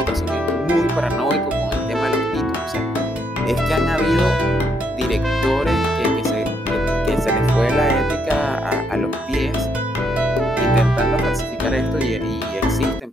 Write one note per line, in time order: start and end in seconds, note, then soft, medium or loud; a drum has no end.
0.06 0.16 E2 loud
0.06 0.68 B2 medium
0.06 0.68 D3 medium
0.06 0.68 G3 medium
0.06 0.68 B3 medium
0.06 0.68 E4 medium
0.06 high bongo medium
0.06 claves medium
0.17 0.66 E2 loud
0.27 0.67 G4 medium
0.27 0.67 E5 medium
0.48 high bongo medium
0.68 0.80 E2 loud
0.68 0.88 D3 medium
0.68 0.88 G3 medium
0.68 0.88 B3 medium
0.68 0.88 E4 medium
0.68 1.27 E4 medium
0.68 0.89 G4 medium
0.68 claves medium
0.79 1.08 B1 medium
0.89 1.09 E4 medium
0.89 muted nylon-string guitar stroke medium
0.89 high bongo medium
1.09 1.49 E2 loud
1.09 1.29 D3 medium
1.09 1.29 G3 medium
1.09 1.30 B3 medium
1.09 1.29 E4 medium
1.09 1.50 G4 medium
1.30 1.71 D3 medium
1.30 1.71 G3 medium
1.30 1.71 B3 medium
1.30 1.72 E4 medium
1.30 high bongo medium
1.30 low bongo medium
1.30 claves medium
1.51 1.71 B1 medium
1.51 1.71 E5 medium
1.71 1.81 A1 loud
1.71 2.54 E3 medium
1.71 2.33 A3 medium
1.71 2.33 C4 medium
1.71 2.12 E4 medium
1.71 2.33 E4 medium
1.71 high bongo medium
1.82 2.31 A1 loud
1.93 2.32 A4 loud
1.93 high bongo soft
2.13 2.53 A4 medium
2.13 high bongo medium
2.13 claves medium
2.33 2.43 A1 medium
2.33 2.53 A3 medium
2.33 2.54 C4 medium
2.33 2.53 E4 medium
2.33 2.93 F#4 medium
2.33 high bongo soft
2.43 2.73 E2 medium
2.54 2.74 E4 medium
2.54 muted nylon-string guitar stroke medium
2.54 high bongo medium
2.73 3.14 A1 loud
2.73 2.95 A3 medium
2.73 2.94 C4 medium
2.73 2.94 E4 medium
2.73 2.95 A4 medium
2.73 high bongo soft
2.73 claves medium
2.95 3.36 E3 medium
2.95 3.36 A3 medium
2.95 3.36 C4 medium
2.95 3.37 E4 medium
2.95 3.16 E5 medium
2.95 high bongo medium
2.95 low bongo medium
3.16 3.35 A2 medium
3.16 3.56 B4 medium
3.36 3.46 E1 loud
3.36 3.98 B2 medium
3.36 3.98 D3 medium
3.36 3.98 G3 medium
3.36 3.97 B3 medium
3.36 3.97 E4 medium
3.36 high bongo medium
3.36 claves medium
3.47 3.96 E1 loud
3.57 3.97 E5 medium
3.57 4.02 E5 loud
3.77 high bongo medium
3.98 4.08 E1 medium
3.98 4.17 D3 medium
3.98 4.18 G3 medium
3.98 4.18 B3 medium
3.98 4.18 E4 medium
3.98 4.18 G4 medium
3.98 4.61 B4 loud
3.98 claves medium
4.08 4.38 B1 medium
4.18 4.39 E4 medium
4.18 muted nylon-string guitar stroke medium
4.18 high bongo medium
4.39 4.79 E1 loud
4.39 4.60 D3 medium
4.39 4.60 G3 medium
4.39 4.60 B3 medium
4.39 4.59 E4 medium
4.39 4.80 G4 medium
4.60 5.01 D3 medium
4.60 5.01 G3 soft
4.60 5.01 B3 medium
4.60 5.02 E4 medium
4.60 high bongo medium
4.60 low bongo medium
4.60 claves medium
4.80 5.00 G1 medium
4.80 5.01 E5 medium
5.01 5.11 A1 medium
5.01 5.83 E3 medium
5.01 5.63 A3 medium
5.01 5.63 C4 medium
5.01 5.41 E4 medium
5.01 5.63 E4 medium
5.01 high bongo medium
5.11 5.61 A1 loud
5.22 5.61 C5 loud
5.22 high bongo soft
5.43 5.83 A4 medium
5.43 high bongo medium
5.43 claves medium
5.63 5.74 A1 loud
5.63 5.83 A3 medium
5.63 5.83 C4 medium
5.63 5.83 E4 medium
5.63 6.22 A4 loud
5.63 high bongo soft
5.74 6.03 E2 medium
5.84 6.04 E4 medium
5.84 muted nylon-string guitar stroke medium
5.84 high bongo medium
6.04 6.44 A1 loud
6.04 6.24 A3 medium
6.04 6.24 C4 medium
6.04 6.24 E4 medium
6.04 6.25 A4 medium
6.04 high bongo loud
6.04 claves medium
6.24 6.65 E3 medium
6.24 6.66 A3 medium
6.24 6.66 C4 medium
6.24 6.66 E4 medium
6.24 6.45 E5 medium
6.24 low bongo medium
6.45 6.65 A2 medium
6.45 6.86 B4 medium
6.45 low bongo medium
6.65 6.76 E1 loud
6.65 7.27 B2 medium
6.65 7.27 D3 medium
6.65 7.27 G3 medium
6.65 7.26 B3 medium
6.65 7.27 E4 medium
6.65 high bongo medium
6.65 claves medium
6.70 7.12 B4 medium
6.76 7.25 E1 loud
6.87 7.27 E5 medium
7.08 7.54 A4 medium
7.08 high bongo medium
7.27 7.38 E1 medium
7.27 7.47 D3 medium
7.27 7.47 G3 medium
7.27 7.47 B3 medium
7.27 7.47 E4 medium
7.27 7.48 G4 medium
7.27 claves medium
7.38 7.67 B1 loud
7.48 7.69 E4 medium
7.48 muted nylon-string guitar stroke medium
7.48 high bongo medium
7.52 7.70 G4 medium
7.68 8.08 E1 loud
7.68 7.88 D3 medium
7.68 7.89 G3 medium
7.68 7.89 B3 medium
7.68 7.88 E4 medium
7.68 8.09 G4 medium
7.68 7.95 A4 medium
7.89 8.30 D3 medium
7.89 8.30 G3 soft
7.89 8.30 B3 medium
7.89 8.31 E4 medium
7.89 high bongo medium
7.89 low bongo medium
7.89 claves medium
7.94 8.12 B4 medium
8.10 8.30 E2 medium
8.10 8.30 E5 medium
8.30 8.40 A1 loud
8.30 9.13 E3 medium
8.30 8.92 A3 medium
8.30 8.92 C4 medium
8.30 8.71 E4 medium
8.30 8.92 E4 medium
8.30 high bongo medium
8.40 8.90 A1 loud
8.52 high bongo soft
8.71 9.12 A4 medium
8.71 high bongo medium
8.71 claves medium
8.92 9.02 A1 medium
8.92 9.12 A3 medium
8.92 9.12 C4 medium
8.92 9.12 E4 medium
8.92 high bongo soft
9.02 9.32 E2 medium
9.13 9.33 E4 medium
9.13 muted nylon-string guitar stroke medium
9.13 high bongo medium
9.33 9.72 A1 loud
9.33 9.54 A3 medium
9.33 9.54 C4 medium
9.33 9.53 E4 medium
9.33 9.54 A4 medium
9.33 high bongo soft
9.33 claves medium
9.54 9.95 E3 medium
9.54 9.95 A3 medium
9.54 9.95 C4 medium
9.54 9.96 E4 medium
9.54 9.74 E5 medium
9.54 high bongo medium
9.54 low bongo medium
9.74 9.94 A2 medium
9.74 10.15 B4 medium
9.95 10.04 E1 loud
9.95 10.56 B2 medium
9.95 10.57 D3 medium
9.95 10.57 G3 medium
9.95 10.56 B3 medium
9.95 10.57 E4 medium
9.95 10.41 B4 medium
9.95 high bongo medium
9.95 claves medium
10.05 10.54 E1 medium
10.16 10.56 E5 medium
10.37 10.82 A4 medium
10.37 high bongo medium
10.57 10.67 E1 medium
10.57 10.77 D3 medium
10.57 10.77 G3 medium
10.57 10.77 B3 medium
10.57 10.77 E4 medium
10.57 10.77 G4 medium
10.57 claves medium
10.67 10.96 B1 loud
10.77 10.97 E4 medium
10.77 10.99 G4 medium
10.77 muted nylon-string guitar stroke medium
10.77 high bongo medium
10.97 11.37 E1 loud
10.97 11.18 D3 medium
10.97 11.18 G3 medium
10.97 11.18 B3 medium
10.97 11.18 E4 medium
10.97 11.38 G4 medium
10.97 11.18 A4 medium
11.19 11.59 D3 medium
11.19 11.59 G3 medium
11.19 11.60 B3 medium
11.19 11.60 E4 medium
11.19 11.34 B4 medium
11.19 high bongo medium
11.19 low bongo medium
11.19 claves medium
11.38 11.58 E2 medium
11.38 11.59 E5 medium
11.59 11.69 A1 loud
11.59 12.21 E3 medium
11.59 12.21 A3 medium
11.59 12.20 C4 medium
11.59 12.00 E4 medium
11.59 12.19 E4 medium
11.59 high bongo medium
11.69 12.19 A1 loud
11.81 high bongo soft
12.01 12.41 A4 medium
12.01 high bongo medium
12.01 claves medium
12.20 12.31 A1 loud
12.20 12.41 A3 medium
12.20 12.41 C4 medium
12.20 12.41 E4 medium
12.20 high bongo soft
12.31 12.61 E2 medium
12.42 12.62 E4 medium
12.42 muted nylon-string guitar stroke medium
12.42 high bongo medium
12.62 12.82 A1 loud
12.62 12.82 A3 medium
12.62 12.83 C4 medium
12.62 12.82 E4 medium
12.62 12.83 A4 medium
12.62 high bongo loud
12.62 claves medium
12.83 13.00 F#1 medium
12.83 13.00 E3 medium
12.83 13.00 A3 medium
12.83 13.00 C4 medium
12.83 13.00 E4 medium
12.83 13.00 E5 medium
12.83 high bongo medium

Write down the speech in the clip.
Educación es muy paranoico con el tema de los títulos. O sea, es que han habido directores que, se, que, se les fue la ética a, a los pies intentando falsificar esto y, existen